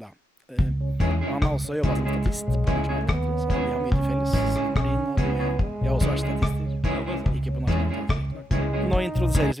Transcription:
0.59 C#2, kick
0.80 C#3
1.00 E2 E3 G#3 C#4 E4 G#4, kick, closed hi-hat
1.21 C#3 G#3 C#4 E4 G#4
1.42 C#2, kick, cross-stick
1.64 C#3
1.83 C#2 E3 G#3 C#4 E4 G#4, kick, closed hi-hat
2.05 G#3 C#4 E4 G#4
2.26 kick
2.47 B1 C#3
2.67 C#2 E3 G#3 C#4 E4 G#4, kick, closed hi-hat
2.89 G#3 C#4 E4 G#4
3.09 D#2 B3, kick, cross-stick
3.31 C#3
3.50 E3 G#3 C#4 E4 G#4, kick, closed hi-hat
3.74 C#3
3.92 C#2 C#4, kick
4.14 C#3
4.33 A1 E3 G#3 C#4 E4 G#4, kick, closed hi-hat
4.55 C#3 G#3 C#4 E4 G#4, cross-stick
4.76 B1 C#4, kick, cross-stick
4.97 C#3
5.17 C#2 E3 G#3 B3 C#4 E4 G#4, kick, closed hi-hat
5.39 G#3 C#4 E4 G#4
5.59 G#3, kick
5.81 B1 C#3
6.00 C#2 E3 G#3 C#4 E4 G#4, kick, closed hi-hat
6.23 C#3 G#3 C#4 E4 G#4
6.42 C#2, kick, cross-stick
6.65 C#3
6.84 E3 G#3 C#4 E4 G#4, kick, closed hi-hat
7.06 C#3 G#3 C#4 E4 G#4
7.26 C#2, kick
7.48 C#3
7.67 E2 E3 G#3 C#4 E4 G#4, kick, closed hi-hat
7.90 C#3 G#3 C#4 E4 G#4
8.09 C#2, kick, cross-stick
8.32 C#3
8.51 C#2 E3 G#3 C#4 E4 G#4, kick, closed hi-hat
8.73 G#3 C#4 E4 G#4
8.93 D#4, kick
9.14 B1 C#3
9.34 C#2 E3 G#3 C#4 E4 G#4, kick, closed hi-hat

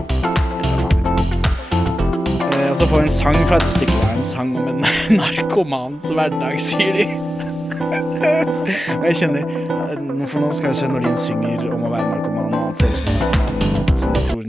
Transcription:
0.09 C2 E4, open hi-hat
0.23 F3 C4 E4 F4 A4, shaker
0.36 A3, kick, clap, muted conga, shaker
0.51 C4, shaker
0.63 C2 E4, open hi-hat
0.78 F4, high conga, shaker
0.90 F1 A3, kick, muted conga, shaker
1.04 F3 C4 E4 A4, shaker
1.17 E4, open hi-hat, high conga, low conga
1.31 F4, muted conga, shaker
1.44 A3, kick, clap, shaker
1.59 C4, shaker
1.71 F2 F3 C4 E4 A4, open hi-hat
1.86 F4, muted conga, low conga, shaker
1.98 F1 F3 A3 C4 E4 G4, shaker
2.13 E4, shaker
2.26 C2 E4, open hi-hat, muted conga
2.39 F3 C4 E4 F4 D5, shaker
2.53 A3, clap, shaker
2.67 C4, shaker
2.80 C2 E4, open hi-hat, muted conga
2.94 F4, high conga, shaker
3.07 F1 A3, shaker
3.21 C4, muted conga, high conga, shaker
3.34 F3 C4 E4 F4 D5, open hi-hat, high conga, low conga
3.48 F4, shaker
3.61 A3, clap, shaker
3.75 E4, snare, muted conga, low conga, shaker
3.88 C2 F3 A3 C4 E4 C5, snare, open hi-hat
4.02 A3, mid tom, low conga, shaker
4.15 E3 C4 D4 B4
4.55 E3 C4 D4 B4
5.37 E3 C4 D4 B4
6.04 E3 C4 D4 B4
6.31 E3 C4 D4 A4
6.71 E3 C4 D4 D5
7.80 E3 C4 D4 B4
8.20 E3 C4 D4 B4
8.47 E3 B3 C4 D4 B4
8.62 D4
8.74 D4
8.87 E3 C4 D4 E4 B4
9.01 B3
9.16 C4
9.28 D4
9.43 E4
9.55 B3
9.69 E3 C4 D4 B4
9.82 D4
9.96 E4
10.09 B3
10.24 C4
10.36 E3 C4 D4 B4
10.50 E4
10.63 E3 B3 C4 D4 A4
10.77 D4
10.90 D4
11.04 E3 C4 D4 E4 D5
11.17 B3
11.31 C4
11.44 D4
11.58 E4
11.71 B3
11.85 C4
11.98 E3 C4 D4 D5
12.12 E4
12.25 B3
12.40 C4
12.52 E3 C4 D4 C5
12.67 E4
12.79 C2 E3 B3 C4 D4 B4, kick, crash, sub drop, shaker
12.94 C4, muted conga, shaker
13.07 G1 D4, open hi-hat
13.20 E3 C4 D4 E4 B4, shaker
13.34 B3, kick, clap, shaker
13.47 C4, muted conga, shaker
13.61 G1 D4, open hi-hat
13.74 E4, high conga, shaker
13.88 C2 B3, kick, muted conga, shaker
14.01 E3 C4 D4 B4, shaker
14.15 D4, open hi-hat, high conga, low conga
14.29 E4, shaker

